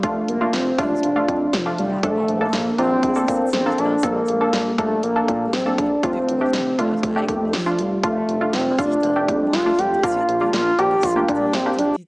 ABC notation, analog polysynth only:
X:1
M:4/4
L:1/16
Q:1/4=120
K:F
V:1 name="Analog polysynth"
[A,DF]2 z [A,DF]2 z [A,DF]2 z [A,DF]3 z [A,DF]2 z | [A,DA]2 z [B,DA]2 z [B,DF]2 z [B,DA]3 z [B,DA]2 z | [B,DA]2 z [B,DA]2 z [B,DA]2 z [B,DA]3 z [B,DA]2 z | [A,DF]2 z [A,DG]2 z [A,DF]2 z [A,DG]3 z [A,DF]2 z |
[A,DF]2 z [A,DF]2 z [A,DF]2 z [A,DG]3 z [A,DF]2 z | [B,DF]2 z [B,DF]2 z [B,DG]2 z [B,DG]3 z [B,DG]2 z |]